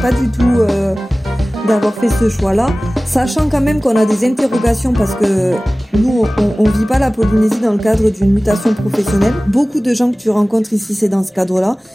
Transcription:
Already playing: F4 A#4 D5
0.00 D#4
0.11 C2 G3 A#3 F4 A#4, kick, closed hi-hat, tambourine
0.25 muted clean electric guitar stroke, closed hi-hat, tambourine
0.40 F3 G3 C4 D#4 F4 A#4 C5 D5, kick, closed hi-hat
0.54 F2 G3, closed hi-hat
0.68 D#2, snare, tambourine
0.82 closed hi-hat
0.96 G3 C4 F4 C5, closed hi-hat, tambourine
1.11 C2, kick, snare, closed hi-hat, tambourine
1.24 C2 G3 A#3 F4 A#4, muted clean electric guitar stroke, closed hi-hat, tambourine
1.39 G3, kick, snare, closed hi-hat
1.54 A#3 D#4 G4 D#5, open hi-hat, tambourine
1.67 D#4 F4 A#4 D5, snare, closed hi-hat, tambourine
1.82 muted clean electric guitar stroke, snare, tambourine
1.96 G3 C4 F4 C5, closed hi-hat
2.10 A#1 G3 D#4 F4 A#4 D5, kick, snare, closed hi-hat, tambourine
2.24 F#1, closed hi-hat, tambourine
2.39 F1, kick, closed hi-hat, tambourine
2.53 muted clean electric guitar stroke, closed hi-hat, tambourine
2.67 F3 A3 D#4 G4 C5, kick, closed hi-hat
2.82 A1 F3, closed hi-hat
2.96 F1, snare, tambourine
3.10 closed hi-hat
3.24 G3, closed hi-hat, tambourine
3.39 G1, kick, snare, closed hi-hat
3.52 A1, closed hi-hat, tambourine
3.67 G3, closed hi-hat
3.81 muted clean electric guitar stroke, closed hi-hat, tambourine
3.95 A3 D#4 G4 C5, snare, closed hi-hat
4.10 snare, tambourine
4.24 G3
4.38 muted clean electric guitar stroke, snare, tambourine
4.52 F3 A3 D#4 G4 C5, snare
4.66 C2, kick, closed hi-hat
4.80 muted clean electric guitar stroke, closed hi-hat
4.95 C2 F3 D#4 F4 A#4 D5, kick, closed hi-hat
5.09 G3 A#3 F4 A#4, closed hi-hat
5.23 muted fingered electric bass stroke, snare
5.38 C3
5.52 G3 A#3 F4 A#4, closed hi-hat
5.66 C2, kick, snare, closed hi-hat
5.79 muted clean electric guitar stroke, closed hi-hat
5.94 G3, kick, snare, closed hi-hat
6.08 A#3, muted fingered electric bass stroke, open hi-hat
6.23 C2 D#4 F4 A#4 D5, snare, closed hi-hat
6.36 A#1, muted clean electric guitar stroke, snare
6.51 G3, closed hi-hat
6.65 C#2 G3 D#4 F4 A#4 D5, kick, snare, closed hi-hat
6.80 closed hi-hat
6.94 C2, kick, closed hi-hat
7.07 muted clean electric guitar stroke, closed hi-hat
7.21 A#1 F3 D#4 F4 A#4 D5, kick, closed hi-hat
7.36 G3, closed hi-hat
7.51 snare
7.65 closed hi-hat
7.79 G3, muted fingered electric bass stroke, closed hi-hat
7.93 D#2, kick, snare, closed hi-hat
8.07 muted fingered electric bass stroke, closed hi-hat
8.21 C2 G3, closed hi-hat
8.36 muted clean electric guitar stroke, open hi-hat
8.50 F3 D#4 F4 A#4 D5, snare, closed hi-hat
8.65 snare
8.79 C3 G3
8.93 muted clean electric guitar stroke, snare
9.06 C#2 F3 D#4 F4 A#4 D5, snare
9.21 C2 D#3 G3 A#3 D#4 F4 A#4 D5, snare, floor tom, china

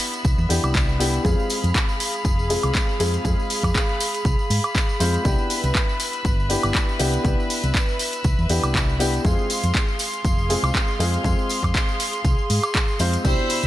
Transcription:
Already playing: B3 D4 E4 G4 E5 B5
0.00 open hi-hat
0.14 closed hi-hat, tambourine
0.25 C2, kick, closed hi-hat, tambourine
0.38 E2, tambourine
0.49 E2 B3 D4 E4 G4, open hi-hat, tambourine
0.63 C2, closed hi-hat, tambourine, high woodblock
0.74 kick, clap, closed hi-hat, tambourine
0.89 tambourine
0.99 B3 D4 E4 G4, open hi-hat, tambourine
1.14 closed hi-hat, tambourine
1.24 F2 G#3 C4 F4 G#4 F5, kick, closed hi-hat, tambourine
1.39 tambourine
1.50 open hi-hat, tambourine
1.64 F2, closed hi-hat, tambourine
1.75 kick, clap, closed hi-hat, tambourine
1.89 tambourine
2.00 open hi-hat, tambourine
2.14 closed hi-hat, tambourine
2.25 F1, kick, closed hi-hat, tambourine
2.39 tambourine
2.49 G#3 C4 F4 G#4, open hi-hat, tambourine
2.63 C2, closed hi-hat, tambourine, high woodblock
2.75 kick, clap, closed hi-hat, tambourine
2.89 tambourine
3.00 F2 G#3 C4 F4 G#4, open hi-hat, tambourine
3.14 closed hi-hat, tambourine
3.24 F2 G#3 C4 F4 G#4, kick, closed hi-hat, tambourine
3.40 tambourine
3.50 open hi-hat, tambourine
3.63 F2, kick, closed hi-hat, tambourine, high woodblock
3.75 kick, clap, closed hi-hat, tambourine
3.89 tambourine
4.00 open hi-hat, tambourine
4.14 closed hi-hat, tambourine
4.25 C2, kick, closed hi-hat, tambourine
4.39 tambourine
4.50 G#2, open hi-hat, tambourine
4.64 closed hi-hat, tambourine, high woodblock
4.75 kick, clap, closed hi-hat, tambourine
4.89 tambourine
5.00 F2 G#3 C4 F4 C5, open hi-hat, tambourine
5.14 closed hi-hat, tambourine
5.24 C2 B3 D4 E4 G4 B4 E5, kick, closed hi-hat, tambourine
5.38 tambourine
5.50 open hi-hat, tambourine
5.64 C2, closed hi-hat, tambourine
5.75 kick, clap, closed hi-hat, tambourine
5.89 tambourine
6.00 open hi-hat, tambourine
6.13 closed hi-hat, tambourine
6.25 G1, kick, closed hi-hat, tambourine
6.40 tambourine
6.49 B3 D4 E4 G4, open hi-hat, tambourine
6.63 G1, closed hi-hat, tambourine, high woodblock
6.75 kick, clap, closed hi-hat, tambourine
6.89 tambourine
6.99 C2 B3 D4 E4 G4, open hi-hat, tambourine
7.14 closed hi-hat, tambourine
7.23 C2 B3 D4 E4 G4, kick, closed hi-hat, tambourine
7.40 tambourine
7.50 open hi-hat, tambourine
7.64 C2, closed hi-hat, tambourine
7.75 kick, clap, closed hi-hat, tambourine
7.89 tambourine
7.99 open hi-hat, tambourine
8.13 closed hi-hat, tambourine
8.24 C2, kick, closed hi-hat, tambourine
8.39 E2, tambourine
8.49 E2 B3 D4 E4 G4, open hi-hat, tambourine
8.63 C2, closed hi-hat, tambourine, high woodblock
8.75 kick, clap, closed hi-hat, tambourine
8.89 tambourine
8.99 B3 D4 E4 G4, open hi-hat, tambourine
9.14 closed hi-hat, tambourine
9.24 F2 G#3 C4 F4 G#4 F5 C6, kick, closed hi-hat, tambourine
9.39 tambourine
9.50 open hi-hat, tambourine
9.64 F2, closed hi-hat, tambourine
9.74 kick, clap, closed hi-hat, tambourine
9.88 tambourine
9.99 open hi-hat, tambourine
10.14 closed hi-hat
10.25 F1, kick, closed hi-hat, tambourine
10.38 tambourine
10.49 G#3 C4 F4 G#4, open hi-hat, tambourine
10.63 C2, tambourine, high woodblock
10.75 kick, clap, closed hi-hat, tambourine
10.88 tambourine
10.99 F2 G#3 C4 F4 G#4, open hi-hat, tambourine
11.13 closed hi-hat, tambourine
11.23 F2 G#3 C4 F4 G#4, kick, closed hi-hat, tambourine
11.39 tambourine
11.49 open hi-hat, tambourine
11.63 F2, kick, tambourine, high woodblock
11.74 kick, clap, closed hi-hat, tambourine
11.88 tambourine
12.00 open hi-hat, tambourine
12.13 closed hi-hat, tambourine
12.24 C2, kick, closed hi-hat, tambourine
12.38 tambourine
12.50 G#2, open hi-hat, tambourine
12.63 tambourine, high woodblock
12.74 kick, clap, closed hi-hat, tambourine
12.88 tambourine
12.99 F2 G#3 C4 F4 C5, open hi-hat, tambourine
13.13 closed hi-hat, tambourine
13.24 C2 B2 D4 E4 G4 C5 E5 B5 E6, kick, closed hi-hat, crash, tambourine
13.39 tambourine
13.50 open hi-hat, tambourine
13.63 C2, tambourine

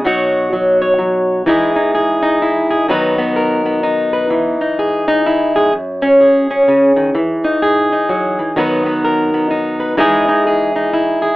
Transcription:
0.04 B2 F#3 D#4 F#4 C#5
0.53 F#3
0.82 C#5
0.99 F#3
1.46 E3 G#3 D#4 E4 G#4
1.76 D#4
1.95 G#4
2.23 D#4
2.42 E4
2.71 G#4
2.88 D#3 F#3 B3 D#4 B4
3.18 B3
3.36 A#4
3.66 B3
3.83 D#4
4.13 B4
4.30 E3
4.61 D#4
4.79 G#4
5.08 D#4
5.26 E4
5.56 G#4
5.73 F#2
6.02 C#4
6.21 G#4
6.51 C#4
6.68 C#3
6.96 D#3
7.15 E3
7.44 D#4
7.62 G#4
7.92 D#4
8.09 F#3
8.39 E3
8.56 D#3 F#3 B3 D#4 B4
8.86 B3
9.04 A#4
9.34 B3
9.51 D#4
9.80 B4
9.97 E3 G#3 D#4 E4 G#4
10.28 D#4
10.47 G#4
10.76 D#4
10.94 E4
11.22 G#4

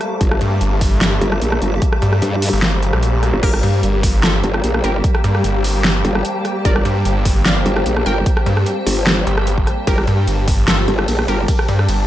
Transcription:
Already playing: G3 A3 A#3 G4 C5 F5 D6
0.01 cross-stick, closed hi-hat
0.21 G1, kick, closed hi-hat
0.31 cross-stick
0.41 G2, closed hi-hat
0.61 G1, closed hi-hat
0.81 kick, open hi-hat
1.01 snare, closed hi-hat
1.21 G1, closed hi-hat
1.32 cross-stick
1.42 A#1, closed hi-hat
1.52 cross-stick
1.62 G1, closed hi-hat
1.82 kick, closed hi-hat
1.93 cross-stick
2.02 G2, closed hi-hat
2.13 cross-stick
2.22 G2, closed hi-hat
2.42 open hi-hat
2.53 G1
2.62 snare, closed hi-hat
2.83 closed hi-hat
2.90 A#1 G5, cross-stick
3.03 closed hi-hat
3.23 cross-stick, closed hi-hat
3.33 G1
3.43 G1 G4 A#4, kick, closed hi-hat, crash
3.54 cross-stick
3.63 G2, closed hi-hat
3.83 G1, closed hi-hat
4.03 kick, open hi-hat
4.10 A5
4.23 F4 A4, snare, closed hi-hat
4.44 G1, closed hi-hat
4.54 cross-stick
4.64 A#1, closed hi-hat
4.74 cross-stick
4.84 G1 G4 A#4, closed hi-hat
5.04 kick, closed hi-hat
5.15 cross-stick
5.24 G2, closed hi-hat
5.35 cross-stick
5.44 G1, closed hi-hat
5.64 open hi-hat
5.84 snare, closed hi-hat
6.05 G1, closed hi-hat
6.15 cross-stick
6.25 closed hi-hat
6.45 cross-stick, closed hi-hat
6.65 G1 A#4 D5, kick, closed hi-hat
6.76 cross-stick
6.85 G2, closed hi-hat
7.05 G1, closed hi-hat
7.25 kick, open hi-hat
7.46 D5 F5, snare, closed hi-hat
7.66 G1, closed hi-hat
7.76 cross-stick
7.86 A#1, closed hi-hat
7.97 cross-stick
8.06 G1 A#4 G5, closed hi-hat
8.26 kick, closed hi-hat
8.37 cross-stick
8.46 G2, closed hi-hat
8.57 cross-stick
8.66 closed hi-hat
8.87 G1, open hi-hat
9.07 snare, closed hi-hat
9.27 G1, closed hi-hat
9.38 cross-stick
9.47 closed hi-hat
9.58 kick
9.67 cross-stick, closed hi-hat
9.87 G1 G4 A#4 A5, kick, closed hi-hat, ride
9.98 cross-stick
10.07 G2, closed hi-hat
10.27 G1, closed hi-hat, ride
10.48 kick, open hi-hat
10.54 D6
10.68 F4 A4, snare, closed hi-hat, ride
10.88 G1, closed hi-hat
10.99 cross-stick
11.08 A#1, closed hi-hat, ride
11.19 cross-stick
11.28 G1 G4 A#4, closed hi-hat
11.48 kick, closed hi-hat, ride
11.59 cross-stick
11.68 G2, closed hi-hat
11.79 cross-stick
11.89 G1, closed hi-hat, ride

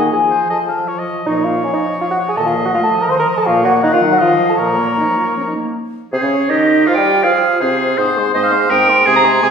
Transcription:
Already playing: A#3 D#5 G#5
0.12 F3 G#4 G#5
0.30 F3 C5
0.50 F3 A4 D#5 A5
0.68 F3 F5
0.88 F3 C#5
0.99 D#5
1.08 F3
1.26 A#2 F3 D#4 C#5 D#5
1.45 F3 F4 F5
1.63 F3 C#4 C#5
1.74 D#4 D#5
1.83 F3
2.00 F3 F4 F5
2.11 F#4 F#5
2.18 F3
2.28 G#4 G#5
2.37 A#2 D#3 A4 D#5 A5
2.46 F4 F5
2.54 F3
2.65 F#4 F#5
2.73 A3 F4 F5
2.83 A4 A5
2.90 F3
3.01 A#4 A#5
3.08 D#3 C5 C6
3.18 A#4 A#5
3.26 F3
3.36 A4 A5
3.45 A#2 F3 F4 C#5 F5
3.63 A#3 F#4 F#5
3.82 D#3 D#4 D#5 F#5
3.93 F4 F5
4.01 F#3
4.11 F#4 F#5
4.19 D#3 F3 F4 D#5 F5
4.40 F3
4.49 A4 A5
4.57 A#2 F3 A#4 C#5 A#5
4.78 A#3
4.97 F3 D#4
5.17 A#3 F4
5.36 F3 C#4
5.47 D#4
5.56 A#3
6.13 C3 C4 G#4 C5
6.21 C#3 C#4 C#5
6.49 D#3 D#4 G4 D#5
6.86 F3 F4 F5
6.94 G3 G4 G5
7.23 F3 F4 G#4 F5
7.60 C3 C4 G#4 C5
7.98 G#2 C4 C5 D#6
8.17 G#3 C6
8.34 G#2 C4 C5 D#5 D#6
8.43 F5
8.52 G#3 C6
8.70 G#2 C4 A#4 G5 D#6
8.90 G#3 C6
9.06 C3 C4 G#4 G#5 D#6
9.16 A#5
9.25 G#3 C6
9.43 C3 C4 G#5 D#6

